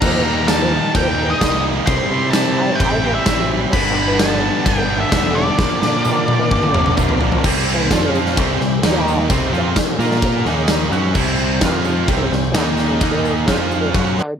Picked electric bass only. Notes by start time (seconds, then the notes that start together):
0.02 D#2
0.95 D#2
1.42 C2
1.88 C2
2.10 C3
2.80 A1
3.26 A1
3.73 G1
4.66 G1
5.12 E1
5.58 A#1
5.82 A#2
6.51 G1
6.98 A#1
7.44 C2
7.91 F2
8.38 C2
8.61 C2
8.84 D#2
9.30 C2
9.52 F2
9.99 A#2
10.46 D#2
10.92 F#2
11.15 C2
11.62 F2
12.08 C2
12.31 C2
12.55 D#2
13.02 D#2
13.48 F2
13.95 F#2